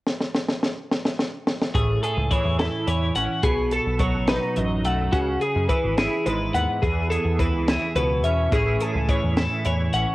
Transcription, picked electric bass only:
\new Staff \with { instrumentName = "Picked electric bass" } { \clef bass \time 6/8 \key a \lydian \tempo 4. = 71 r2. | a,,8 r16 cis,16 r16 e,8 r16 e,8 a,,16 r16 | b,,8. b,,8 a,,8 r16 a,,8 b,,8 | cis,8 r16 fis,16 r16 gis,,8 r16 gis,,8 dis,16 r16 |
e,8. e,8 cis,8 r16 cis,8 e,8 | a,,8 r16 cis,16 r16 e,8 r16 e,8 a,,16 r16 | }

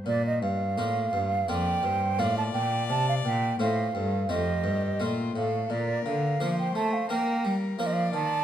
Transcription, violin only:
\new Staff \with { instrumentName = "Violin" } { \time 4/4 \key bes \major \tempo 4 = 85 r2 d''8 c''8 d''4~ | d''4 c''8 a'8 g'4 f'8 a'8 | bes'4 c''4 bes'4 d''4 | }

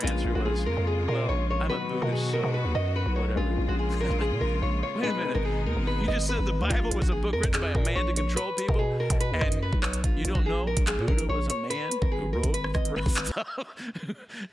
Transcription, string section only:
\new Staff \with { instrumentName = "String section" } { \time 4/4 \key bes \phrygian \tempo 4 = 144 <des aes bes f'>1 | <dis fis b fis'>1 | <des aes bes f'>1 | <ces aes ces' ees'>1 |
r1 | r1 | r1 | r1 | }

